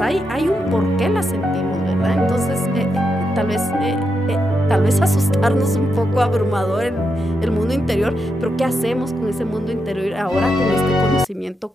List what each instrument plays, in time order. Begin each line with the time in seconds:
Already playing: grand piano D2 A2 A3 F#4 C#5 D5 F#5, cello section D2, harp D3 F#3 A3 D4 E4 A4, viola section D4 F#4
0.16 harp D4
0.48 grand piano E5
0.66 harp F#2, grand piano F#2, cello section F#2, viola section C#4 A#4
0.92 harp C#4
1.05 viola section C#4
1.17 harp A#3
1.42 grand piano C#3 F#5, harp B3, viola section A#4
1.67 harp A#3
1.93 harp C#4
2.00 grand piano E5
2.18 harp C#3, viola section A#3 C#5, grand piano A#3 A#4 C#5 F#5
2.44 harp C#4
2.57 viola section B3
2.69 harp A#3
2.95 viola section A#3 C#5, harp B3, grand piano G5
3.21 harp A#3
3.47 harp C#4
3.55 grand piano F#5
3.73 harp G2, cello section G2, grand piano G2 G5, viola section B3 B4
3.99 harp B3
4.25 harp G3
4.32 grand piano E5
4.51 grand piano D3 D5, harp A3, viola section B3 A4
4.77 harp G3
4.90 viola section G4
5.04 harp B3
5.29 harp D3, viola section A3 A4, grand piano B3 G4 B4 C#5
5.57 harp B3
5.84 harp G3
6.11 viola section G3, harp A3, grand piano B4
6.40 harp G3
6.68 harp B3
6.75 grand piano D5
6.96 harp E2, grand piano E2 E5, cello section E2, viola section B3 G4
7.25 harp B3
7.53 harp G3
7.80 grand piano B2, harp A3
8.09 harp G3
8.37 harp B3
8.65 harp B2, grand piano B3 G4 B4
8.94 harp B3
9.22 harp G3
9.51 harp A3
9.78 harp G3
10.05 harp B3
10.31 double bass section F#1, harp F#2, grand piano F#2, cello section F#2, french horn section F#3 C#4, viola section C#4, violin section F#4 A#4 E5, clarinet F#4, oboe C#5
10.58 harp C#3
10.72 grand piano A#3 F#4, violin section F#5
10.85 harp A#3
11.11 viola section A#3 C#4, grand piano C#4 F#4, harp F#4, violin section A#4 C#5